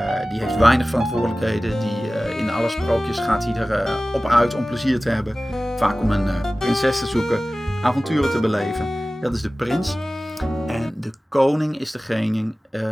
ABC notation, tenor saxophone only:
X:1
M:4/4
L:1/8
Q:"Swing" 1/4=110
K:Fphr
V:1 name="Tenor saxophone"
z6 C D | [K:Fm] E2 G F2 z G =D- | =D2 z C =B,2 D F | G2 B A2 z B _G- |
_G2 z F E2 D E |]